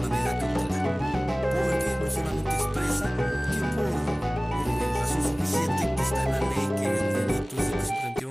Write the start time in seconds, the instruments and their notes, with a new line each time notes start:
Already playing: fingered electric bass B1
0.10 grand piano B2 B3 B4, flute A5, high conga, short guiro
0.25 flute F#5, cowbell, high conga, low agogo, long guiro, claves
0.41 grand piano D3 D4 F#4, flute E5, high conga, low agogo
0.55 flute A5, cowbell, high conga, low timbale, low agogo, short guiro
0.69 fingered electric bass F#2, grand piano D3 D4 F#4, flute F#5, cowbell, high conga, short guiro
0.84 grand piano B2 B3 B4, flute E5, cowbell, high conga, low conga, low agogo, long guiro, claves
0.99 fingered electric bass C#2, grand piano D3 D4 F#4, flute A5, high conga, low conga, low agogo
1.13 fingered electric bass C2, flute F#5, cowbell, high conga, low timbale, short guiro
1.28 grand piano C3 C4 C5, flute E5, cowbell, high conga, low agogo, short guiro, claves
1.43 grand piano C3 C4 C5, flute C5, cowbell, high conga, low agogo, long guiro
1.57 grand piano E3 E4 G4, high conga, low agogo
1.72 grand piano E3 E4 G4, cowbell, high conga, low timbale, low agogo, short guiro, claves
1.86 fingered electric bass C2, grand piano C3 C4 C5, cowbell, high conga, low agogo, short guiro
2.01 cowbell, high conga, long guiro
2.16 grand piano E3 E4 G4, high conga, low agogo, claves
2.30 fingered electric bass G1, cowbell, high conga, low timbale, low agogo, short guiro
2.45 grand piano B2 B3 B4, flute G5, high conga, short guiro
2.59 flute D6, cowbell, high conga, low agogo, long guiro, claves
2.75 grand piano D3 D4 F#4, flute F6, high conga, low agogo
2.89 cowbell, high conga, low timbale, low agogo, short guiro
3.03 fingered electric bass B1, grand piano D3 D4 F#4, flute G6, cowbell, short guiro
3.18 grand piano B2 B3 B4, flute G6, cowbell, high conga, low conga, low agogo, long guiro, claves
3.32 fingered electric bass C#2, grand piano D3 D4 F#4, high conga, low agogo
3.48 fingered electric bass D2, cowbell, high conga, low timbale, short guiro
3.62 grand piano B2 B3 B4, cowbell, high conga, low agogo, short guiro, claves
3.78 grand piano B2 B3 B4, cowbell, low agogo, long guiro
3.93 grand piano D3 D4 F#4, high conga, low agogo
4.07 grand piano D3 D4 F#4, cowbell, high conga, low timbale, low agogo, short guiro, claves
4.22 fingered electric bass A1, grand piano B2 B3 B4, flute F#5, cowbell, high conga, low agogo, short guiro
4.36 flute A5, cowbell, high conga, long guiro
4.51 grand piano D3 D4 F#4, flute B5, high conga, low agogo, claves
4.65 fingered electric bass B1, flute A5, cowbell, high conga, low timbale, low agogo, short guiro
4.80 grand piano B2 B3 B4, high conga, short guiro
4.95 cowbell, high conga, low agogo, long guiro, claves
5.10 grand piano D3 D4 F#4, high conga, low agogo
5.24 cowbell, high conga, low timbale, low agogo, short guiro
5.38 fingered electric bass F#2, grand piano D3 D4 F#4, cowbell, high conga, short guiro
5.53 grand piano B2 B3 B4, flute B5, cowbell, high conga, low conga, low agogo, long guiro, claves
5.68 grand piano D3 D4 F#4, flute A5, high conga, low conga, low agogo
5.82 fingered electric bass C2, flute E5, cowbell, high conga, low timbale, short guiro
5.97 grand piano C3 C4 C5, flute B5, cowbell, high conga, low agogo, short guiro, claves
6.11 grand piano C3 C4 C5, flute A5, cowbell, high conga, low agogo, long guiro
6.26 grand piano E3 E4 G4, flute E5, high conga, low agogo
6.41 grand piano E3 E4 G4, flute B5, cowbell, high conga, low timbale, low agogo, short guiro, claves
6.55 fingered electric bass G2, grand piano C3 C4 C5, flute A5, cowbell, high conga, low agogo, short guiro
6.70 flute E5, cowbell, high conga, long guiro
6.85 grand piano E3 E4 G4, flute C5, high conga, low agogo, claves
6.99 fingered electric bass G2, cowbell, high conga, low timbale, low agogo, short guiro
7.14 grand piano B2 B3 B4, high conga, short guiro
7.28 fingered electric bass G1, grand piano D4 F#4 G4, cowbell, high conga, high timbale, long guiro, claves
7.57 fingered electric bass G1, grand piano D4 F#4 G4, cowbell, high conga, high timbale, long guiro, claves
7.72 fingered electric bass G1, grand piano D4 F#4 G4, cowbell, high conga, high timbale, long guiro, claves
7.88 flute G5
8.16 grand piano D4 F#4 G4, cowbell